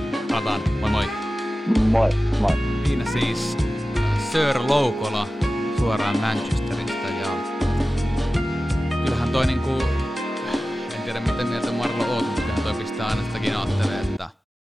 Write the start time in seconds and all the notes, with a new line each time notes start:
Already playing: G#3 C4 D#4 F4 G#4 D#5
0.13 C#5, snare
0.29 G#4 C5, snare, ride
0.49 snare
0.66 C#2, kick, ride
0.86 A#4, snare
1.02 F4 G#4, ride
1.22 ride
1.38 ride
1.75 G#1 F4, snare, ride
2.11 ride
2.32 snare
2.47 A#1 G#3 A#3 C#4 G#4 A#4 C#5 F5 G#5 A#5, kick, ride, shaker
2.52 F4
2.85 kick, ride, shaker
3.05 C5, shaker
3.21 F4, snare, ride, shaker
3.42 ride
3.58 A#1 D#4, kick, ride, shaker
3.78 shaker
3.95 G#1 F4 A#4, ride, shaker
4.16 ride
4.32 G#4, ride, shaker
4.52 ride, shaker
4.68 G#4, snare, ride, shaker
5.04 ride, shaker
5.24 shaker
5.39 G#3 A#3 C#4 F4, kick, ride, shaker
5.44 F4 C#5
5.77 D#4, kick, ride, shaker
5.97 C5, snare, shaker
6.14 F4, snare, ride, shaker
6.35 snare, triangle
6.51 A#1, kick, ride, shaker
6.71 snare, shaker
6.87 G#4 A#4, ride, shaker
7.08 ride
7.24 G#4, ride, shaker
7.45 shaker
7.60 F1 F4, snare, ride, shaker
7.80 snare, ride, triangle
7.97 D#4, ride, shaker
8.17 snare, shaker
8.31 D#2 G3 A#3 F4 D#5 G5, kick, ride, shaker
8.35 C#4 F4 F5
8.70 kick, ride, shaker
8.91 D#5, shaker
9.07 G4, snare, ride, shaker
9.26 ride
9.43 D#2, kick, ride, shaker
9.64 shaker
9.79 C#2 F4 C#5, ride, shaker
9.99 ride
10.16 D#4 C5, ride, shaker
10.37 ride, shaker
10.53 F4, snare, ride, shaker
10.90 ride, shaker
11.10 shaker
11.24 G3 A#3 G4, kick, ride, shaker
11.28 C#4 F4 D#5
11.46 shaker
11.63 snare, ride, shaker
11.83 C5, snare, ride, shaker
12.00 F4 A#4, snare, ride, shaker
12.19 snare, ride, triangle
12.36 D#2 D#4 C#5, snare, ride, shaker
12.56 snare, ride, shaker
12.73 F4, shaker
12.93 shaker
13.09 A#1, ride, triangle, shaker
13.29 C5, shaker
13.45 G4, snare, ride, shaker
13.66 G2, snare, triangle, shaker
13.82 G3 A#3 C#4 F4, snare, ride, shaker
14.03 G2, ride, shaker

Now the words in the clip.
Palataan, moi moi. Moi, moi. Siinä siis äh, Sir Loukola suoraan Manchesterista ja kyllähän toi niinku, en tiedä miten mieltä Marlo oot, mutta kyllähän toi pistää aina sitäkin ajattelee, että,